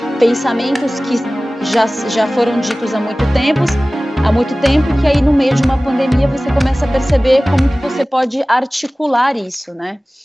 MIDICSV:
0, 0, Header, 1, 6, 480
1, 0, Start_track
1, 0, Key_signature, -5, "major"
1, 0, Tempo, 487805
1, 1222, Time_signature, 4, 2, 24, 8
1, 7908, End_track
2, 0, Start_track
2, 0, Title_t, "Supersaw synth"
2, 0, Program_c, 0, 81
2, 0, Note_on_c, 0, 61, 74
2, 0, Note_on_c, 0, 66, 71
2, 0, Note_on_c, 0, 70, 69
2, 0, Note_on_c, 0, 78, 88
2, 1182, Note_off_c, 0, 61, 0
2, 1200, Note_off_c, 0, 66, 0
2, 1200, Note_off_c, 0, 78, 0
2, 1221, Note_on_c, 0, 63, 78
2, 1221, Note_on_c, 0, 72, 71
2, 1221, Note_on_c, 0, 80, 84
2, 3102, Note_off_c, 0, 70, 0
2, 3122, Note_off_c, 0, 63, 0
2, 3122, Note_off_c, 0, 72, 0
2, 3122, Note_off_c, 0, 80, 0
2, 3141, Note_on_c, 0, 65, 76
2, 3141, Note_on_c, 0, 77, 73
2, 3142, Note_on_c, 0, 68, 74
2, 3142, Note_on_c, 0, 80, 86
2, 5042, Note_off_c, 0, 65, 0
2, 5043, Note_off_c, 0, 68, 0
2, 5063, Note_on_c, 0, 59, 78
2, 5063, Note_on_c, 0, 65, 74
2, 6706, Note_off_c, 0, 80, 0
2, 6725, Note_off_c, 0, 59, 0
2, 6726, Note_off_c, 0, 65, 0
2, 6742, Note_on_c, 0, 58, 78
2, 6742, Note_on_c, 0, 66, 75
2, 6742, Note_on_c, 0, 78, 85
2, 7908, Note_off_c, 0, 58, 0
2, 7908, Note_off_c, 0, 66, 0
2, 7908, Note_off_c, 0, 77, 0
2, 7908, Note_off_c, 0, 78, 0
2, 7908, End_track
3, 0, Start_track
3, 0, Title_t, "Soft synth lead"
3, 0, Program_c, 1, 80
3, 20, Note_on_c, 1, 63, 103
3, 260, Note_on_c, 1, 61, 106
3, 274, Note_off_c, 1, 63, 0
3, 740, Note_on_c, 1, 60, 100
3, 754, Note_off_c, 1, 61, 0
3, 979, Note_on_c, 1, 61, 110
3, 994, Note_off_c, 1, 60, 0
3, 1574, Note_off_c, 1, 61, 0
3, 1580, Note_on_c, 1, 60, 99
3, 1916, Note_off_c, 1, 60, 0
3, 1939, Note_on_c, 1, 58, 90
3, 2180, Note_on_c, 1, 56, 87
3, 2195, Note_off_c, 1, 58, 0
3, 2416, Note_off_c, 1, 56, 0
3, 2422, Note_on_c, 1, 60, 86
3, 2868, Note_off_c, 1, 60, 0
3, 3382, Note_on_c, 1, 56, 99
3, 3828, Note_off_c, 1, 56, 0
3, 3860, Note_on_c, 1, 63, 110
3, 4102, Note_on_c, 1, 61, 105
3, 4116, Note_off_c, 1, 63, 0
3, 4583, Note_on_c, 1, 60, 101
3, 4598, Note_off_c, 1, 61, 0
3, 4816, Note_off_c, 1, 60, 0
3, 4822, Note_on_c, 1, 61, 108
3, 5382, Note_off_c, 1, 61, 0
3, 5423, Note_on_c, 1, 59, 97
3, 5783, Note_on_c, 1, 58, 90
3, 5798, Note_off_c, 1, 59, 0
3, 6024, Note_on_c, 1, 56, 92
3, 6039, Note_off_c, 1, 58, 0
3, 6264, Note_on_c, 1, 59, 88
3, 6279, Note_off_c, 1, 56, 0
3, 6743, Note_off_c, 1, 59, 0
3, 7221, Note_on_c, 1, 58, 97
3, 7668, Note_off_c, 1, 58, 0
3, 7702, Note_on_c, 1, 65, 107
3, 7908, Note_off_c, 1, 65, 0
3, 7908, End_track
4, 0, Start_track
4, 0, Title_t, "Analog polysynth"
4, 0, Program_c, 2, 90
4, 19, Note_on_c, 2, 54, 70
4, 22, Note_on_c, 2, 58, 68
4, 24, Note_on_c, 2, 61, 84
4, 203, Note_off_c, 2, 54, 0
4, 204, Note_off_c, 2, 58, 0
4, 206, Note_off_c, 2, 61, 0
4, 258, Note_on_c, 2, 54, 69
4, 261, Note_on_c, 2, 58, 63
4, 263, Note_on_c, 2, 72, 79
4, 716, Note_off_c, 2, 54, 0
4, 718, Note_off_c, 2, 58, 0
4, 719, Note_off_c, 2, 72, 0
4, 859, Note_on_c, 2, 54, 76
4, 862, Note_on_c, 2, 58, 67
4, 864, Note_on_c, 2, 60, 84
4, 1134, Note_off_c, 2, 54, 0
4, 1136, Note_off_c, 2, 58, 0
4, 1137, Note_off_c, 2, 60, 0
4, 1219, Note_on_c, 2, 56, 75
4, 1222, Note_on_c, 2, 58, 66
4, 1224, Note_on_c, 2, 60, 81
4, 1494, Note_off_c, 2, 56, 0
4, 1496, Note_off_c, 2, 58, 0
4, 1497, Note_off_c, 2, 60, 0
4, 1579, Note_on_c, 2, 56, 72
4, 1581, Note_on_c, 2, 58, 69
4, 1584, Note_on_c, 2, 63, 83
4, 1854, Note_off_c, 2, 56, 0
4, 1855, Note_off_c, 2, 58, 0
4, 1857, Note_off_c, 2, 63, 0
4, 1940, Note_on_c, 2, 56, 73
4, 1942, Note_on_c, 2, 58, 69
4, 1945, Note_on_c, 2, 60, 79
4, 2123, Note_off_c, 2, 56, 0
4, 2125, Note_off_c, 2, 58, 0
4, 2126, Note_off_c, 2, 60, 0
4, 2180, Note_on_c, 2, 56, 70
4, 2183, Note_on_c, 2, 58, 64
4, 2185, Note_on_c, 2, 60, 82
4, 2637, Note_off_c, 2, 56, 0
4, 2639, Note_off_c, 2, 58, 0
4, 2640, Note_off_c, 2, 60, 0
4, 2778, Note_on_c, 2, 56, 73
4, 2781, Note_on_c, 2, 58, 68
4, 2783, Note_on_c, 2, 60, 79
4, 3054, Note_off_c, 2, 56, 0
4, 3055, Note_off_c, 2, 58, 0
4, 3056, Note_off_c, 2, 60, 0
4, 3138, Note_on_c, 2, 53, 89
4, 3141, Note_on_c, 2, 56, 78
4, 3143, Note_on_c, 2, 61, 99
4, 3414, Note_off_c, 2, 53, 0
4, 3415, Note_off_c, 2, 56, 0
4, 3416, Note_off_c, 2, 61, 0
4, 3500, Note_on_c, 2, 53, 76
4, 3502, Note_on_c, 2, 56, 71
4, 3505, Note_on_c, 2, 60, 84
4, 3775, Note_off_c, 2, 53, 0
4, 3776, Note_off_c, 2, 56, 0
4, 3777, Note_off_c, 2, 60, 0
4, 3859, Note_on_c, 2, 53, 75
4, 3861, Note_on_c, 2, 56, 70
4, 3863, Note_on_c, 2, 61, 84
4, 4043, Note_off_c, 2, 53, 0
4, 4044, Note_off_c, 2, 56, 0
4, 4045, Note_off_c, 2, 61, 0
4, 4098, Note_on_c, 2, 53, 74
4, 4101, Note_on_c, 2, 56, 67
4, 4103, Note_on_c, 2, 61, 80
4, 4557, Note_off_c, 2, 53, 0
4, 4558, Note_off_c, 2, 56, 0
4, 4559, Note_off_c, 2, 61, 0
4, 4699, Note_on_c, 2, 53, 77
4, 4702, Note_on_c, 2, 56, 70
4, 4704, Note_on_c, 2, 61, 85
4, 4974, Note_off_c, 2, 53, 0
4, 4975, Note_off_c, 2, 56, 0
4, 4977, Note_off_c, 2, 61, 0
4, 5060, Note_on_c, 2, 53, 73
4, 5063, Note_on_c, 2, 59, 66
4, 5065, Note_on_c, 2, 61, 81
4, 5335, Note_off_c, 2, 53, 0
4, 5336, Note_off_c, 2, 59, 0
4, 5337, Note_off_c, 2, 61, 0
4, 5419, Note_on_c, 2, 53, 77
4, 5421, Note_on_c, 2, 59, 68
4, 5424, Note_on_c, 2, 61, 85
4, 5694, Note_off_c, 2, 53, 0
4, 5695, Note_off_c, 2, 59, 0
4, 5697, Note_off_c, 2, 61, 0
4, 5780, Note_on_c, 2, 53, 76
4, 5783, Note_on_c, 2, 59, 69
4, 5785, Note_on_c, 2, 61, 81
4, 5964, Note_off_c, 2, 53, 0
4, 5965, Note_off_c, 2, 59, 0
4, 5966, Note_off_c, 2, 61, 0
4, 6020, Note_on_c, 2, 53, 70
4, 6022, Note_on_c, 2, 59, 67
4, 6024, Note_on_c, 2, 61, 78
4, 6477, Note_off_c, 2, 53, 0
4, 6478, Note_off_c, 2, 59, 0
4, 6479, Note_off_c, 2, 61, 0
4, 6619, Note_on_c, 2, 53, 72
4, 6621, Note_on_c, 2, 59, 69
4, 6624, Note_on_c, 2, 61, 83
4, 6733, Note_off_c, 2, 61, 0
4, 6740, Note_off_c, 2, 53, 0
4, 6740, Note_on_c, 2, 54, 82
4, 6742, Note_off_c, 2, 59, 0
4, 6743, Note_on_c, 2, 58, 75
4, 6745, Note_on_c, 2, 61, 90
4, 7221, Note_off_c, 2, 54, 0
4, 7222, Note_off_c, 2, 58, 0
4, 7223, Note_off_c, 2, 61, 0
4, 7339, Note_on_c, 2, 54, 75
4, 7341, Note_on_c, 2, 58, 68
4, 7344, Note_on_c, 2, 61, 88
4, 7614, Note_off_c, 2, 54, 0
4, 7615, Note_off_c, 2, 58, 0
4, 7617, Note_off_c, 2, 61, 0
4, 7700, Note_on_c, 2, 54, 78
4, 7702, Note_on_c, 2, 58, 70
4, 7705, Note_on_c, 2, 61, 85
4, 7883, Note_off_c, 2, 54, 0
4, 7884, Note_off_c, 2, 58, 0
4, 7886, Note_off_c, 2, 61, 0
4, 7908, End_track
5, 0, Start_track
5, 0, Title_t, "FM bass"
5, 0, Program_c, 3, 39
5, 3141, Note_on_c, 3, 37, 108
5, 3324, Note_off_c, 3, 37, 0
5, 3501, Note_on_c, 3, 49, 92
5, 3593, Note_off_c, 3, 49, 0
5, 3621, Note_on_c, 3, 37, 86
5, 3804, Note_off_c, 3, 37, 0
5, 4101, Note_on_c, 3, 39, 102
5, 4285, Note_off_c, 3, 39, 0
5, 4582, Note_on_c, 3, 37, 85
5, 4765, Note_off_c, 3, 37, 0
5, 4823, Note_on_c, 3, 36, 88
5, 5005, Note_off_c, 3, 36, 0
5, 5062, Note_on_c, 3, 37, 108
5, 5245, Note_off_c, 3, 37, 0
5, 5421, Note_on_c, 3, 49, 99
5, 5513, Note_off_c, 3, 49, 0
5, 5540, Note_on_c, 3, 37, 89
5, 5724, Note_off_c, 3, 37, 0
5, 6021, Note_on_c, 3, 49, 110
5, 6204, Note_off_c, 3, 49, 0
5, 6382, Note_on_c, 3, 37, 89
5, 6473, Note_off_c, 3, 37, 0
5, 6498, Note_on_c, 3, 37, 90
5, 6743, Note_on_c, 3, 30, 102
5, 6758, Note_off_c, 3, 37, 0
5, 7108, Note_off_c, 3, 30, 0
5, 7342, Note_on_c, 3, 42, 104
5, 7460, Note_on_c, 3, 37, 91
5, 7475, Note_off_c, 3, 42, 0
5, 7644, Note_off_c, 3, 37, 0
5, 7908, End_track
6, 0, Start_track
6, 0, Title_t, "Drums"
6, 742, Note_on_c, 9, 26, 113
6, 840, Note_off_c, 9, 26, 0
6, 1705, Note_on_c, 9, 26, 104
6, 1803, Note_off_c, 9, 26, 0
6, 2662, Note_on_c, 9, 26, 109
6, 2761, Note_off_c, 9, 26, 0
6, 3624, Note_on_c, 9, 26, 107
6, 3723, Note_off_c, 9, 26, 0
6, 4582, Note_on_c, 9, 26, 111
6, 4681, Note_off_c, 9, 26, 0
6, 5062, Note_on_c, 9, 36, 115
6, 5160, Note_off_c, 9, 36, 0
6, 5540, Note_on_c, 9, 36, 107
6, 5544, Note_on_c, 9, 26, 111
6, 5639, Note_off_c, 9, 36, 0
6, 5643, Note_off_c, 9, 26, 0
6, 6021, Note_on_c, 9, 36, 111
6, 6120, Note_off_c, 9, 36, 0
6, 6499, Note_on_c, 9, 36, 106
6, 6502, Note_on_c, 9, 26, 107
6, 6597, Note_off_c, 9, 36, 0
6, 6601, Note_off_c, 9, 26, 0
6, 6982, Note_on_c, 9, 36, 121
6, 7080, Note_off_c, 9, 36, 0
6, 7460, Note_on_c, 9, 36, 111
6, 7464, Note_on_c, 9, 26, 108
6, 7559, Note_off_c, 9, 36, 0
6, 7563, Note_off_c, 9, 26, 0
6, 7908, End_track
0, 0, End_of_file